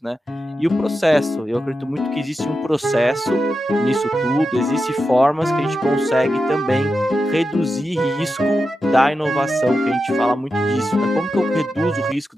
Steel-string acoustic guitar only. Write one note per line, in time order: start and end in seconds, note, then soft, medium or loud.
0.27 0.60 C#3 soft
0.69 0.93 G#3 medium
0.69 0.94 C#4 soft
0.69 0.94 E4 soft
0.69 0.94 G#4 medium
1.11 1.36 G#3 soft
1.11 1.36 C#4 soft
1.11 1.36 E4 soft
1.11 1.36 G#4 medium
1.54 1.87 C#3 medium
1.97 2.20 B3 medium
1.97 2.20 C#4 soft
1.97 2.21 E4 medium
1.97 2.21 A4 medium
2.38 2.63 B3 soft
2.38 2.63 C#4 soft
2.38 2.64 E4 soft
2.38 2.64 A4 medium
2.83 3.17 C#3 medium
3.26 3.50 G#3 medium
3.26 3.50 C#4 soft
3.26 3.50 E4 soft
3.26 3.51 G#4 medium
3.69 3.93 G#3 soft
3.69 3.93 C#4 soft
3.69 3.93 E4 soft
3.69 3.94 G#4 soft
4.12 4.45 C#3 medium
4.54 4.78 B3 medium
4.54 4.78 C#4 medium
4.54 4.79 E4 medium
4.54 4.79 A4 medium
4.97 5.21 B3 soft
4.97 5.21 C#4 soft
4.97 5.22 E4 soft
4.97 5.22 A4 medium
5.41 5.73 D#3 medium
5.82 6.05 A#3 medium
5.82 6.05 C#4 medium
5.82 6.05 D#4 soft
5.82 6.06 G4 medium
6.23 6.47 A#3 soft
6.23 6.47 C#4 soft
6.23 6.48 D#4 soft
6.23 6.48 G4 medium
6.68 7.00 G#2 medium
7.10 7.33 G#3 medium
7.10 7.33 C4 soft
7.10 7.34 D#4 soft
7.10 7.34 G#4 medium
7.53 7.77 G#3 soft
7.53 7.77 C4 soft
7.53 7.78 D#4 soft
7.53 7.78 G#4 soft
7.97 8.30 C#3 medium
8.39 8.63 G#3 medium
8.39 8.63 C#4 soft
8.39 8.63 E4 medium
8.39 8.64 G#4 medium
8.82 9.05 G#3 soft
8.82 9.06 C#4 soft
8.82 9.06 E4 soft
8.82 9.06 G#4 medium
9.25 9.57 D#3 soft
9.66 9.89 A#3 medium
9.66 9.90 C#4 medium
9.66 9.90 D#4 medium
9.66 9.90 G4 medium
10.08 10.31 A#3 soft
10.08 10.31 C#4 soft
10.08 10.31 D#4 soft
10.08 10.32 G4 medium
10.51 10.83 G#2 medium
10.92 11.15 G#3 medium
10.92 11.15 C4 medium
10.92 11.15 D#4 soft
10.92 11.15 G#4 medium
11.33 11.56 G#3 soft
11.33 11.56 C4 soft
11.33 11.57 D#4 soft
11.33 11.57 G#4 medium
11.76 12.08 A2 soft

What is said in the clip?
né? E o processo, eu acredito muito que existe um processo nisso tudo, existem formas que a gente consegue também reduzir risco da inovação, que a gente fala muito disso, né? Como que eu reduzo o risco